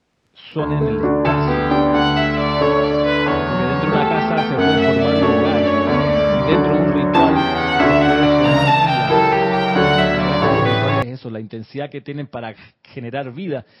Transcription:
0.59 D2
0.80 A3
1.03 D4 F#4
1.25 D2 A4
1.48 B3 G4
1.71 D4 G4 G5
1.94 D2 A3 F#5
2.17 E5
2.39 D5
2.61 A3 D4 A4 C#5
2.84 D5
3.06 B4
3.26 E2 E3 C#5
3.48 F#3
3.71 G3
3.91 A3 G4 A4
4.15 G4
4.37 G5
4.57 F#2 A3 F#5
4.80 E5
5.01 D5
5.22 D4 F#4 A4 C#5
5.45 D5
5.66 C#5
5.86 D2 B3 D5
5.94 C#5
6.00 D5
6.07 A3
6.29 G3
6.50 F#3 D4 F#4 A4
7.14 E2 C#3 C#4 E4 G4 A5
7.36 G5
7.58 F#5
7.79 D2 D3 D4 F#4 A4 E5
8.02 F#5
8.23 D5
8.45 C#2 E3 A#5
8.67 A5
8.89 G5
9.09 F#3 E4 G4 A4 A#4
9.32 G4
9.53 G5
9.75 D2 D4 F#4 A4 F#5
9.98 E5
10.21 D5
10.42 A1 E3 E4 G4 A4 C#5
10.65 B4
10.88 C#5

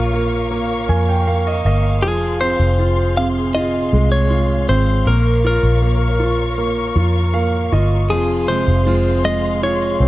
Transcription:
Already playing: A#1 A#3 F4 A#4 C#5 F5 C#6
0.13 A#3
0.51 A#3
0.89 F2 A#3 G#5
1.09 G5
1.27 A#3 F5
1.47 D#5
1.65 G1 A#3 D#5
2.02 F1 F3 G#4 C6
2.41 C4 C5
2.59 F1
2.79 F4
3.17 C3 F5
3.55 F4 D#5
3.93 C2 G#3
4.12 C#5
4.30 F4
4.69 G#1 C4 C5
5.05 A#1 A#3 A#4 C#5 C#6
5.44 F4 A#4
5.63 A#1
5.82 A#3
6.20 F4
6.58 A#3
6.96 F2 F4
7.34 A#3 F5
7.72 G1 F4 D#5
8.09 F1 F2 F3 F4 G#4 F5 C6
8.48 C3 G#3 C5
8.68 F1
8.86 G#3 C4 F4
9.25 G#3 D#5
9.63 F4 C#5
10.00 C2 C4

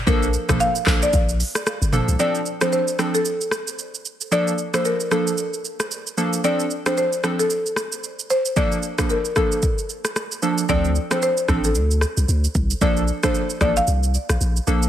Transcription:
0.07 A#1 F3 A#3 D4 A4 A#4, kick, shaker
0.23 shaker
0.33 shaker
0.49 A1 F3 A#3 D4 A4, kick, cross-stick, mid tom, shaker
0.60 F5, shaker
0.75 shaker
0.86 A#1 F3 A#3 D4 A4, kick, cross-stick, clap, shaker
1.02 D5, shaker
1.13 A#1, kick, shaker
1.29 shaker
1.40 open hi-hat, shaker
1.55 cross-stick, shaker
1.67 cross-stick, shaker
1.82 G1, shaker
1.93 F3 A#3 D4 A4, mid tom, shaker
2.08 C2, shaker
2.19 F3 C4 D4 A4 D5, shaker
2.35 shaker
2.46 shaker
2.61 F3 C4 D4 A4 C5, cross-stick, shaker
2.73 C5, shaker
2.88 shaker
2.99 F3 C4 D4 A4, cross-stick, shaker
3.15 A4, shaker
3.25 shaker
3.41 shaker
3.51 cross-stick, shaker
3.67 shaker
3.79 shaker
3.95 shaker
4.05 shaker
4.21 shaker
4.31 F3 A#3 D4 A4 D5, shaker
4.47 shaker
4.58 shaker
4.73 F3 A#3 D4 A4 C5, cross-stick, shaker
4.85 A#4, shaker
5.00 shaker
5.11 F3 A#3 D4 A4, cross-stick, shaker
5.27 shaker
5.38 shaker
5.54 shaker
5.65 shaker
5.80 cross-stick, shaker
5.91 shaker
6.07 shaker
6.17 F3 A#3 D4 A4, shaker
6.33 shaker
6.44 F3 C4 D4 A4 D5, shaker
6.60 shaker
6.70 shaker
6.86 F3 C4 D4 A4 C5, cross-stick, shaker
6.97 C5, shaker
7.13 shaker
7.23 F3 C4 D4 A4, cross-stick, shaker
7.39 A4, shaker
7.50 shaker
7.66 shaker
7.76 cross-stick, shaker
7.92 shaker
8.04 shaker
8.19 shaker
8.30 C5, shaker
8.46 shaker
8.56 F3 A#3 D4 A4 D5, kick, shaker
8.72 shaker
8.83 shaker
8.98 F3 A#3 D4 A4, kick, cross-stick, shaker
9.10 A#4, shaker
9.25 shaker
9.36 F3 A#3 D4 A4, kick, cross-stick, shaker
9.52 shaker
9.62 kick, shaker
9.78 shaker
9.89 shaker
10.05 cross-stick, shaker
10.16 cross-stick, shaker
10.32 shaker
10.42 F3 A#3 D4 A4, shaker
10.58 shaker
10.69 D2 F3 C4 D4 A4 D5, kick, shaker
10.85 shaker
10.95 shaker
11.10 F3 C4 D4 A4 C5, cross-stick, shaker
11.22 C5, shaker
11.37 shaker
11.48 A1 F3 C4 D4 A4, kick, cross-stick, shaker
11.64 A4, shaker
11.75 D2, shaker
11.91 shaker
12.01 cross-stick, shaker
12.17 C2, shaker
12.28 D2, shaker
12.44 shaker
12.55 C2, kick, shaker
12.70 shaker
12.81 A#1 F3 A#3 D4 A4 D5, kick, shaker
12.97 shaker
13.08 shaker
13.23 F3 A#3 D4 A4 C5, kick, cross-stick, shaker
13.35 shaker
13.50 shaker
13.61 A1 F3 A#3 D4 A4 D5, kick, cross-stick, shaker
13.77 F5, shaker
13.87 C2, shaker
14.03 shaker
14.14 shaker
14.29 A#1, cross-stick, shaker
14.41 A#1, shaker
14.56 shaker
14.67 A#1 F3 A#3 D4 A4, shaker
14.83 shaker

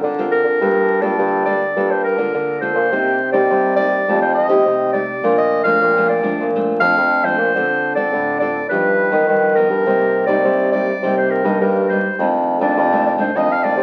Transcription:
Already playing: C4 F4 A#4
0.03 D3
0.18 C4 F4 A#4
0.32 A#4
0.44 D3
0.61 G2 G3 A#3 F4 A4
1.01 G2 A#3 F4 A4 D5
1.18 G2 D3
1.45 A#3 F4 A4 D5
1.76 G2 G3 A#3 F4 A4
1.91 C5
2.04 A#4
2.18 D3 A#3 F4
2.34 D3
2.61 A#3 F4 A4 C5
2.75 A#2
2.92 C3 A#3 D#4 G4
3.32 C3 A#3 D#4 G4 D5
3.50 G2 C3
3.76 A#3 D#4 G4 D5
4.08 F2 F3 A3 D#4 G4
4.22 C5
4.35 D#5
4.49 C3 A3 D#4 G4
4.66 C3
4.93 A3 D#4 G4 D5
5.24 A#2 F3 A3 D4
5.38 D#5
5.64 A#2 F3 A3 D4 F5
5.81 F2 A#2
5.97 F3 A3 D4
6.09 D5
6.23 F3 A3 D4
6.39 A#2
6.55 F3 A3 D4
6.80 F2 F3 A3 D4 F5
6.97 F2
7.25 F3 A3 D4 C5
7.38 A#2
7.55 D3 C4 F4 A4
7.95 D3 C4 F4 A4 D5
8.13 A2 D3
8.40 C4 F4 A4 D5
8.69 G2 F3 B3 D#4 B4
9.12 D#3 F3 B3 D#4
9.28 G2 D#3
9.55 F3 B3 D#4 A#4
9.69 G2
9.86 C3 G3 A#3 D#4
10.27 C3 G3 A#3 D#4 D5
10.44 G2 C3
10.72 G3 A#3 D#4 D5
11.02 C3 G3 A#3 D#4
11.18 C5
11.30 A#4
11.44 G2 G3 A#3 D#4
11.60 G2 A#4
11.89 G3 A#3 D#4 C5
12.19 F2 D#3 A3 D4
12.60 F2 D#3 A3 D4 D5
12.77 F2 C3
12.92 D#3 A3 D4
13.06 D5
13.18 D#3 A3 D4 C5
13.35 F2 D#3 A3 D4 D#5
13.52 F5
13.63 D#3 A3 D4 D5
13.77 C3

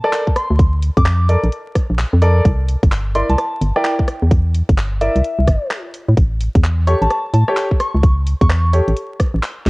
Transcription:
0.04 A4 A#4 D5 A5, cross-stick
0.13 clap, closed hi-hat
0.27 kick
0.36 C6, cross-stick, open hi-hat
0.51 D2
0.59 kick, closed hi-hat
0.82 open hi-hat
0.97 F2 D6, kick, closed hi-hat
1.06 clap, closed hi-hat
1.29 A4 A#4 D5, open hi-hat
1.44 A#1, closed hi-hat
1.52 closed hi-hat
1.75 kick, cross-stick, open hi-hat
1.90 A#1
1.99 clap, closed hi-hat
2.13 F2
2.22 A4 A#4 D5, open hi-hat
2.45 C2, kick, closed hi-hat
2.69 open hi-hat
2.83 G1, kick, closed hi-hat
2.92 clap, closed hi-hat
3.15 E4 A#4 D5 C6, open hi-hat
3.30 C2 A5, closed hi-hat
3.38 A5, cross-stick, closed hi-hat
3.61 G1, open hi-hat
3.76 E4 A#4 D5 G5, cross-stick
3.85 G5, clap, closed hi-hat
3.99 kick
4.08 cross-stick, open hi-hat
4.22 E2
4.31 kick, closed hi-hat
4.54 open hi-hat
4.69 G1, kick, closed hi-hat
4.78 clap, closed hi-hat
5.01 E4 A#4 D5 E5, open hi-hat
5.16 C2, closed hi-hat
5.24 closed hi-hat
5.39 C2
5.47 G1, kick, cross-stick, open hi-hat
5.71 clap, closed hi-hat
5.94 open hi-hat
6.09 A2
6.17 A1, kick, closed hi-hat
6.41 open hi-hat
6.55 E2, kick, closed hi-hat
6.64 clap, closed hi-hat
6.87 G4 A4 C#5 C#6, open hi-hat
7.02 A1 A5, closed hi-hat
7.10 A5, cross-stick, closed hi-hat
7.34 A2 A5, open hi-hat
7.48 G4 A4 C#5 A5, cross-stick
7.57 clap, closed hi-hat
7.71 kick
7.80 C#6, cross-stick, open hi-hat
7.95 C#2
8.03 kick, closed hi-hat
8.27 open hi-hat
8.41 E2 C#6, kick, closed hi-hat
8.50 cross-stick, clap, closed hi-hat
8.73 G4 A4 C#5, open hi-hat
8.88 A1, closed hi-hat
8.96 closed hi-hat
9.20 kick, cross-stick, open hi-hat
9.34 A1
9.43 clap, closed hi-hat
9.66 C#2, snare, open hi-hat

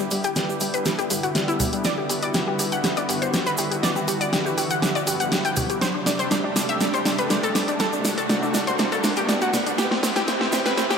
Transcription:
Already playing: D3 G3 B3 E4 G4, riser
0.11 G1 G3, open hi-hat, shaker
0.24 G4, closed hi-hat, shaker
0.36 G1 G3, snare, closed hi-hat, shaker
0.49 G3, shaker
0.60 G1 G3, open hi-hat, shaker
0.74 B4, closed hi-hat, shaker
0.85 G1 G3, snare, closed hi-hat, shaker
0.99 G1 G4, closed hi-hat, shaker
1.10 G2 G3, open hi-hat, shaker
1.23 F#4, closed hi-hat, shaker
1.35 G1 G3, snare, closed hi-hat, shaker
1.48 E4, closed hi-hat, shaker
1.60 G1 G3, open hi-hat, low conga, shaker
1.73 G3, closed hi-hat, shaker
1.84 G1 F#4 D5, snare, closed hi-hat, shaker
1.98 G4
2.09 G1 G4, open hi-hat, shaker
2.22 D5, closed hi-hat, shaker
2.34 G1 G4, snare, closed hi-hat, shaker
2.48 G4
2.59 G1 G4, open hi-hat, shaker
2.72 F#5, closed hi-hat, shaker
2.84 G1 G4, snare, closed hi-hat, shaker
2.97 G1 D5, closed hi-hat, shaker
3.09 G2 G4, open hi-hat, shaker
3.22 C5, closed hi-hat, shaker
3.34 G1 G4, snare, closed hi-hat, shaker
3.46 B4, closed hi-hat, shaker
3.57 G1 G4, open hi-hat, shaker
3.71 G4, closed hi-hat, shaker
3.83 G1 D5, snare, closed hi-hat, shaker
3.96 G4, shaker
4.08 G1 G4, open hi-hat, shaker
4.21 D5, closed hi-hat, shaker
4.33 G1 G4, snare, closed hi-hat, shaker
4.46 G4, shaker
4.57 G1 G4, open hi-hat, shaker
4.70 F#5, closed hi-hat, shaker
4.82 G1 G4, snare, closed hi-hat, shaker
4.95 G1 D5, closed hi-hat, shaker
5.07 G2 G4, open hi-hat, shaker
5.20 F#5, closed hi-hat, shaker
5.32 G1 G4, snare, closed hi-hat, shaker
5.45 G5, closed hi-hat, shaker
5.56 G1 G4, open hi-hat, low conga, shaker
5.70 G4, closed hi-hat, shaker
5.81 D2 C3 G3 A3 D4 G4 C5, snare, closed hi-hat, shaker
5.95 D4
6.06 D2 D4, snare, open hi-hat, shaker
6.19 C5, closed hi-hat, shaker
6.31 D2 D4, snare, closed hi-hat, shaker
6.44 D4
6.56 D2 D4, snare, open hi-hat, shaker
6.69 E5, closed hi-hat, shaker
6.81 D2 D4, snare, closed hi-hat, shaker
6.94 D2 C5, closed hi-hat, shaker
7.05 D1 D4, snare, open hi-hat, shaker
7.18 B4, closed hi-hat, shaker
7.30 D2 D4, snare, closed hi-hat, shaker
7.43 A4, closed hi-hat, shaker
7.55 D2 D4, snare, open hi-hat, shaker
7.68 D4, closed hi-hat, shaker
7.80 D2 F#4 A4, snare, closed hi-hat, shaker
7.93 D4, shaker
8.05 D2 D4, snare, open hi-hat, shaker
8.18 A4, closed hi-hat, shaker
8.29 D2 D4, snare, closed hi-hat, shaker
8.42 D4, shaker
8.54 D2 D4, snare, open hi-hat, shaker
8.67 C5, closed hi-hat, shaker
8.79 D2 D4, snare, closed hi-hat, shaker
8.92 D2 A4, closed hi-hat, shaker
9.04 D4, snare, open hi-hat, shaker
9.16 G4, closed hi-hat, shaker
9.29 D2 D4, snare, closed hi-hat, shaker
9.41 F#4, closed hi-hat, shaker
9.53 D2 D4, snare, open hi-hat, low conga, shaker
9.66 D4, closed hi-hat, shaker
9.78 C2 C3 B3 E4 G4, snare, closed hi-hat, shaker
9.91 C4, snare
10.03 C2 C4, snare, open hi-hat, shaker
10.16 G4, snare, closed hi-hat, shaker
10.28 C2 C4, snare, closed hi-hat, shaker
10.41 C4, snare
10.52 C2 C4, snare, open hi-hat, shaker
10.66 B4, snare, closed hi-hat, shaker
10.77 C2 C4, snare, closed hi-hat, shaker
10.90 C2 G4, snare, closed hi-hat, shaker

